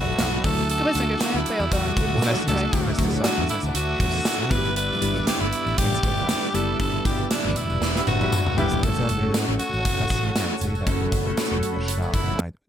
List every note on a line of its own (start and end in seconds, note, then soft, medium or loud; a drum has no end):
0.00 0.12 B1 medium
0.00 0.17 B2 medium
0.00 0.19 F#3 medium
0.00 0.44 F#3 medium
0.00 0.44 A3 medium
0.00 0.19 B3 medium
0.00 0.47 B3 medium
0.00 0.44 D4 medium
0.00 0.45 F#4 medium
0.00 0.46 F#4 loud
0.00 4.47 A4 medium
0.00 0.40 D5 medium
0.00 8.79 E5 medium
0.00 0.41 B5 medium
0.18 0.38 B1 medium
0.18 0.44 B2 medium
0.18 0.44 F#3 medium
0.18 0.43 B3 medium
0.18 snare loud
0.18 closed hi-hat loud
0.18 tambourine medium
0.44 0.82 D2 loud
0.44 1.71 D3 medium
0.44 0.86 F#3 medium
0.44 0.86 A3 medium
0.44 1.46 A3 medium
0.44 1.46 D4 medium
0.44 0.86 D4 medium
0.44 0.86 E4 medium
0.44 0.86 F#4 medium
0.44 0.70 A4 loud
0.44 4.47 F#5 medium
0.44 4.47 D6 medium
0.44 kick loud
0.44 open hi-hat medium
0.44 tambourine medium
0.70 1.23 A4 loud
0.70 closed hi-hat medium
0.70 tambourine soft
0.95 1.14 D2 loud
0.95 1.76 F#3 medium
0.95 1.76 A3 medium
0.95 1.76 D4 medium
0.95 1.77 E4 medium
0.95 1.02 F4 medium
0.95 closed hi-hat medium
0.95 tambourine medium
1.02 1.80 F#4 medium
1.20 1.37 F#4 loud
1.20 snare medium
1.20 closed hi-hat medium
1.20 tambourine medium
1.34 1.43 D2 medium
1.34 1.74 E4 loud
1.46 1.71 A3 soft
1.46 1.71 D4 medium
1.46 closed hi-hat medium
1.46 tambourine medium
1.60 1.68 E2 medium
1.60 tambourine soft
1.71 1.91 E2 loud
1.71 2.22 D3 medium
1.71 2.22 A3 medium
1.71 2.23 D4 medium
1.71 2.48 F#4 loud
1.71 kick loud
1.71 closed hi-hat loud
1.71 tambourine medium
1.86 tambourine soft
1.97 2.16 D2 medium
1.97 kick medium
1.97 closed hi-hat medium
1.97 tambourine medium
2.22 2.73 D3 medium
2.22 2.73 A3 medium
2.22 2.74 D4 medium
2.22 snare loud
2.22 closed hi-hat medium
2.22 tambourine medium
2.47 2.67 C#2 loud
2.47 2.68 F#3 medium
2.47 2.68 A3 medium
2.47 2.69 D4 medium
2.47 2.69 E4 medium
2.47 2.69 F#4 medium
2.47 2.95 A4 loud
2.47 closed hi-hat medium
2.47 tambourine medium
2.73 2.92 D2 loud
2.73 3.74 D3 medium
2.73 2.94 F#3 medium
2.73 2.94 A3 medium
2.73 3.49 A3 medium
2.73 2.94 D4 medium
2.73 3.48 D4 medium
2.73 2.94 E4 medium
2.73 2.94 F#4 medium
2.73 kick loud
2.73 closed hi-hat medium
2.73 tambourine soft
2.98 3.18 D2 loud
2.98 3.79 F#3 medium
2.98 3.79 A3 medium
2.98 3.80 D4 medium
2.98 3.80 E4 medium
2.98 3.80 F#4 medium
2.98 kick medium
2.98 closed hi-hat medium
2.98 tambourine medium
3.24 3.48 F#4 medium
3.24 snare loud
3.24 closed hi-hat medium
3.24 tambourine medium
3.38 3.46 E2 loud
3.49 3.74 A3 soft
3.49 3.75 D4 medium
3.49 3.61 E4 medium
3.49 closed hi-hat medium
3.49 tambourine medium
3.63 3.72 D2 medium
3.63 tambourine soft
3.74 3.94 D2 medium
3.74 4.25 D3 medium
3.74 4.25 A3 medium
3.74 4.26 D4 medium
3.74 4.53 F#4 loud
3.74 closed hi-hat loud
3.74 tambourine medium
4.00 4.19 E2 medium
4.00 kick loud
4.00 closed hi-hat medium
4.00 tambourine medium
4.14 tambourine soft
4.25 4.51 D3 medium
4.25 4.50 A3 medium
4.25 4.52 D4 medium
4.25 snare loud
4.25 closed hi-hat medium
4.25 tambourine medium
4.25 tambourine loud
4.50 4.89 G1 loud
4.50 5.76 G2 medium
4.50 5.77 D3 medium
4.50 4.92 G3 medium
4.50 5.78 G3 medium
4.50 4.92 B3 medium
4.50 4.93 D4 medium
4.50 4.93 E4 medium
4.50 4.58 F#4 medium
4.50 8.79 B4 medium
4.50 4.76 B4 loud
4.50 8.79 D5 medium
4.50 6.52 D6 medium
4.50 kick loud
4.50 closed hi-hat medium
4.50 tambourine medium
4.57 4.96 G4 medium
4.65 tambourine soft
4.76 5.29 B4 loud
4.76 closed hi-hat medium
4.76 tambourine soft
5.01 5.21 G1 medium
5.01 5.83 G3 medium
5.01 5.83 B3 medium
5.01 5.83 D4 medium
5.01 5.83 E4 medium
5.01 5.83 G4 medium
5.01 closed hi-hat medium
5.01 tambourine medium
5.27 5.43 G4 loud
5.27 snare medium
5.27 closed hi-hat medium
5.27 tambourine medium
5.41 5.50 G1 medium
5.41 5.79 E4 loud
5.53 closed hi-hat medium
5.53 tambourine medium
5.66 5.75 A1 medium
5.66 tambourine soft
5.78 5.97 A1 loud
5.78 6.27 G2 medium
5.78 6.28 D3 medium
5.78 6.29 G3 medium
5.78 6.56 G4 loud
5.78 kick medium
5.78 closed hi-hat loud
5.78 tambourine medium
6.03 6.22 G1 medium
6.03 kick medium
6.03 closed hi-hat medium
6.03 tambourine soft
6.17 tambourine soft
6.28 6.78 G2 medium
6.28 6.79 D3 medium
6.28 6.80 G3 medium
6.28 snare loud
6.28 closed hi-hat medium
6.28 tambourine loud
6.28 tambourine medium
6.54 6.73 F#1 loud
6.54 6.75 G3 medium
6.54 6.75 B3 medium
6.54 6.75 D4 medium
6.54 6.75 E4 medium
6.54 6.75 G4 medium
6.54 6.79 A4 medium
6.54 8.81 E6 medium
6.54 closed hi-hat medium
6.54 tambourine medium
6.79 6.99 G1 loud
6.79 7.56 G2 medium
6.79 7.56 D3 medium
6.79 7.00 G3 medium
6.79 7.54 G3 medium
6.79 7.00 B3 medium
6.79 7.00 D4 medium
6.79 7.01 E4 medium
6.79 7.01 G4 medium
6.79 7.04 A4 loud
6.79 kick loud
6.79 closed hi-hat medium
6.79 tambourine soft
7.04 7.24 G1 loud
7.04 7.86 G3 medium
7.04 7.86 B3 medium
7.04 7.86 D4 medium
7.04 7.87 E4 medium
7.04 7.12 F#4 medium
7.04 7.29 G4 medium
7.04 kick medium
7.04 closed hi-hat medium
7.04 tambourine medium
7.12 7.90 G4 medium
7.31 7.58 D4 medium
7.31 snare medium
7.31 closed hi-hat medium
7.31 tambourine medium
7.45 7.53 G1 medium
7.55 7.81 D3 soft
7.55 7.81 G3 medium
7.55 8.07 E4 medium
7.55 closed hi-hat medium
7.55 tambourine medium
7.70 7.79 E1 medium
7.70 tambourine soft
7.81 8.00 E1 medium
7.81 8.31 G2 medium
7.81 8.32 D3 medium
7.81 8.32 G3 medium
7.81 snare medium
7.81 tambourine medium
7.96 8.05 G3 medium
7.96 8.05 B3 medium
7.96 8.05 E4 medium
7.96 8.05 B4 medium
7.96 snare medium
8.07 8.26 G1 medium
8.07 8.59 F#4 medium
8.07 high tom medium
8.07 tambourine soft
8.21 8.31 G3 medium
8.21 8.31 B3 medium
8.21 8.31 E4 medium
8.21 8.31 B4 medium
8.21 high tom medium
8.21 tambourine soft
8.32 8.83 G2 medium
8.32 8.84 D3 medium
8.32 8.84 G3 medium
8.32 mid tom medium
8.32 tambourine loud
8.46 mid tom medium
8.57 8.77 F1 medium
8.57 8.78 G3 medium
8.57 8.74 G3 medium
8.57 8.78 B3 medium
8.57 8.74 B3 medium
8.57 8.79 D4 medium
8.57 8.74 E4 medium
8.57 8.79 E4 medium
8.57 8.85 G4 loud
8.57 8.79 G4 loud
8.57 8.74 B4 loud
8.57 floor tom loud
8.57 tambourine medium
8.72 floor tom loud
8.72 tambourine soft
8.83 9.02 F#1 loud
8.83 9.14 A3 medium
8.83 9.14 C#4 medium
8.83 9.14 F#4 medium
8.83 12.40 A4 medium
8.83 9.34 A4 loud
8.83 9.14 A4 medium
8.83 12.40 C#5 medium
8.83 12.40 F#5 medium
8.83 10.85 C#6 medium
8.83 kick loud
8.83 closed hi-hat medium
8.83 tambourine soft
9.09 9.28 F#1 loud
9.09 closed hi-hat medium
9.09 tambourine medium
9.22 9.42 A3 medium
9.22 9.42 C#4 medium
9.22 9.42 F#4 medium
9.22 9.43 A4 medium
9.34 snare medium
9.34 closed hi-hat medium
9.34 tambourine medium
9.48 9.57 A1 medium
9.48 10.28 A3 medium
9.48 10.28 C#4 medium
9.48 10.29 F#4 medium
9.48 10.29 A4 medium
9.59 10.57 F#4 loud
9.59 closed hi-hat medium
9.59 tambourine medium
9.73 9.82 A1 medium
9.73 tambourine soft
9.85 10.04 F#1 loud
9.85 kick medium
9.85 closed hi-hat loud
9.85 tambourine soft
9.99 tambourine soft
10.10 10.29 A1 medium
10.10 kick medium
10.10 closed hi-hat medium
10.10 tambourine soft
10.36 snare loud
10.36 closed hi-hat medium
10.36 tambourine loud
10.61 10.80 F1 medium
10.61 closed hi-hat medium
10.61 tambourine medium
10.75 tambourine soft
10.86 11.06 F#1 loud
10.86 11.17 A3 medium
10.86 11.17 C#4 medium
10.86 11.18 F#4 medium
10.86 11.18 A4 loud
10.86 12.40 B5 medium
10.86 kick loud
10.86 closed hi-hat medium
10.86 tambourine soft
11.12 11.31 F#1 loud
11.12 kick medium
11.12 closed hi-hat medium
11.12 tambourine medium
11.26 11.45 A3 medium
11.26 11.46 C#4 medium
11.26 11.46 F#4 medium
11.26 11.46 A4 loud
11.37 snare loud
11.37 closed hi-hat medium
11.37 tambourine medium
11.51 11.60 E1 medium
11.51 12.32 A3 medium
11.51 12.32 C#4 medium
11.51 12.32 F#4 medium
11.51 12.32 A4 medium
11.63 closed hi-hat medium
11.63 tambourine medium
11.77 11.88 E1 medium
11.88 12.07 F#1 loud
11.88 closed hi-hat loud
11.88 tambourine soft
12.02 tambourine soft
12.14 12.33 F#1 medium
12.14 12.40 E4 medium
12.14 kick medium
12.14 closed hi-hat medium
12.14 tambourine soft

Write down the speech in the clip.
tā tramvaja. Kāpēc vienkārši nepajautāju, lai viņi Un es čeku? un es viņai saku, es viņai saku, tu esi slima. Un viņa skatās. Un es, es brīdī domāju, kā, kas viņai dzīvē ir noticis, ka viņa ir šāda naida.